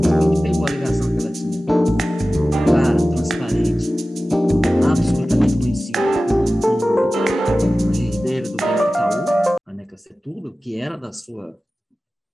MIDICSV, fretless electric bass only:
0, 0, Header, 1, 3, 480
1, 0, Start_track
1, 0, Key_signature, -2, "major"
1, 0, Tempo, 659341
1, 17, Time_signature, 4, 2, 24, 8
1, 6972, End_track
2, 0, Start_track
2, 0, Title_t, "Fretless electric bass"
2, 0, Program_c, 0, 35
2, 35, Note_on_c, 0, 39, 98
2, 447, Note_off_c, 0, 39, 0
2, 645, Note_on_c, 0, 34, 72
2, 848, Note_off_c, 0, 34, 0
2, 1367, Note_on_c, 0, 33, 79
2, 1453, Note_off_c, 0, 33, 0
2, 1604, Note_on_c, 0, 31, 87
2, 1691, Note_off_c, 0, 31, 0
2, 1710, Note_on_c, 0, 38, 86
2, 1914, Note_off_c, 0, 38, 0
2, 1949, Note_on_c, 0, 39, 101
2, 2364, Note_off_c, 0, 39, 0
2, 2557, Note_on_c, 0, 34, 75
2, 2764, Note_off_c, 0, 34, 0
2, 3276, Note_on_c, 0, 31, 80
2, 3367, Note_off_c, 0, 31, 0
2, 3382, Note_on_c, 0, 41, 91
2, 3590, Note_off_c, 0, 41, 0
2, 3625, Note_on_c, 0, 33, 83
2, 3738, Note_off_c, 0, 33, 0
2, 3862, Note_on_c, 0, 34, 84
2, 4187, Note_off_c, 0, 34, 0
2, 4587, Note_on_c, 0, 33, 86
2, 4793, Note_off_c, 0, 33, 0
2, 5442, Note_on_c, 0, 33, 84
2, 5547, Note_off_c, 0, 33, 0
2, 5547, Note_on_c, 0, 34, 79
2, 5963, Note_off_c, 0, 34, 0
2, 6972, End_track
3, 0, Start_track
3, 0, Title_t, "Muted fretless electric bass strokes"
3, 511, Note_on_c, 9, 29, 46
3, 584, Note_off_c, 9, 29, 0
3, 1229, Note_on_c, 9, 29, 49
3, 1302, Note_off_c, 9, 29, 0
3, 2426, Note_on_c, 9, 29, 44
3, 2499, Note_off_c, 9, 29, 0
3, 3147, Note_on_c, 9, 29, 49
3, 3220, Note_off_c, 9, 29, 0
3, 4480, Note_on_c, 9, 29, 36
3, 4553, Note_off_c, 9, 29, 0
3, 5307, Note_on_c, 9, 29, 41
3, 5380, Note_off_c, 9, 29, 0
3, 6972, End_track
0, 0, End_of_file